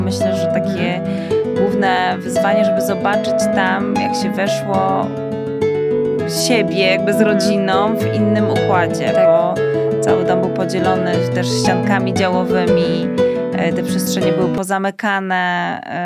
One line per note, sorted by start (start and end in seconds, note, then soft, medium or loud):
0.00 1.26 G2 medium
0.00 0.20 G3 soft
0.00 0.20 G5 medium
0.10 0.49 B3 soft
0.20 0.63 G3 medium
0.20 1.24 E5 medium
0.36 0.76 E3 soft
0.50 0.91 B3 soft
0.64 1.04 G3 medium
0.77 1.16 E3 medium
0.92 1.30 B3 soft
1.05 1.31 G3 medium
1.18 1.30 E3 soft
1.31 2.85 D3 medium
1.31 1.44 A4 medium
1.44 1.70 B3 medium
1.56 1.84 F#3 soft
1.56 2.32 B4 medium
1.71 1.96 B3 medium
1.85 2.10 F#3 medium
1.97 2.24 B3 medium
2.12 2.36 F#3 medium
2.26 2.49 B3 medium
2.36 2.63 F#3 medium
2.36 2.86 E5 loud
2.50 2.76 B3 soft
2.64 2.89 F#3 medium
2.77 2.89 B3 medium
2.89 4.45 D3 medium
2.89 3.13 D5 medium
3.00 3.25 B3 soft
3.13 3.39 G#3 medium
3.13 3.90 E5 medium
3.26 3.51 B3 medium
3.40 3.65 G#3 medium
3.53 3.79 B3 medium
3.66 3.94 G#3 medium
3.80 4.08 B3 medium
3.95 4.20 G#3 medium
3.95 4.46 G#5 loud
4.09 4.32 B3 medium
4.21 4.48 G#3 medium
4.33 4.48 B3 soft
4.46 5.56 C#3 medium
4.46 4.74 E5 medium
4.61 4.87 C#4 soft
4.74 5.01 A3 soft
4.74 5.56 C#5 medium
4.89 5.15 C#4 medium
5.03 5.30 A3 soft
5.17 5.45 C#4 soft
5.32 5.60 A3 soft
5.46 5.61 C#4 medium
5.61 6.19 D3 medium
5.61 6.18 A4 medium
5.75 6.04 F#4 soft
5.91 6.21 B3 soft
6.05 6.18 F#4 soft
6.19 7.97 E3 medium
6.19 7.38 G#4 medium
6.36 6.66 E4 soft
6.52 6.82 B3 soft
6.68 6.98 E4 soft
6.83 7.11 B3 soft
6.99 7.27 E4 soft
7.12 7.44 B3 soft
7.29 7.56 E4 soft
7.45 7.71 B3 soft
7.57 7.86 E4 soft
7.72 8.01 B3 soft
7.72 8.00 G#4 medium
7.72 8.00 B4 medium
7.87 8.00 E4 soft
8.00 8.90 A2 medium
8.00 8.50 A4 medium
8.00 8.52 C#5 loud
8.19 8.97 E4 medium
8.39 8.73 A3 medium
8.55 9.07 E3 medium
8.55 9.03 C#5 medium
8.55 9.04 F#5 loud
8.74 9.48 D3 medium
8.90 9.39 A3 medium
9.07 9.55 E3 medium
9.07 9.54 C#5 medium
9.07 9.24 E5 medium
9.24 9.57 E4 medium
9.40 9.56 A3 medium
9.56 11.09 C#3 medium
9.56 10.05 A4 medium
9.56 10.06 C#5 loud
9.74 10.08 E4 medium
9.91 10.42 A3 medium
10.08 10.59 C#4 medium
10.08 10.57 E4 medium
10.08 10.25 A4 medium
10.25 10.84 B3 medium
10.43 10.94 A3 medium
10.60 11.13 C#4 medium
10.78 11.13 E4 medium
10.84 11.10 A4 medium
10.84 11.11 C#5 loud
10.95 11.13 A3 medium
11.13 12.16 B2 medium
11.13 11.62 B4 medium
11.13 11.63 D5 loud
11.32 12.08 B3 medium
11.50 12.25 A4 medium
11.65 11.83 A3 medium
11.65 12.12 D5 medium
11.65 12.13 G#5 loud
11.83 11.99 G#3 medium
12.00 12.67 A3 medium
12.16 12.67 F#3 medium
12.16 12.32 D5 medium
12.16 12.65 F#5 medium
12.33 12.67 B3 medium
12.50 12.67 A4 medium
12.67 14.18 D3 medium
12.67 13.14 B4 medium
12.67 13.15 D5 loud
12.85 13.18 B3 medium
13.02 13.51 F#3 medium
13.18 13.70 B3 medium
13.18 13.66 F#4 medium
13.18 13.67 B4 loud
13.35 14.13 A3 medium
13.52 13.87 F#3 medium
13.71 14.05 B3 medium
13.88 14.22 F#3 medium
14.06 14.22 B3 medium
14.21 14.58 D#3 medium
14.21 14.58 B4 medium
14.21 14.58 D#5 loud
14.41 14.58 B3 medium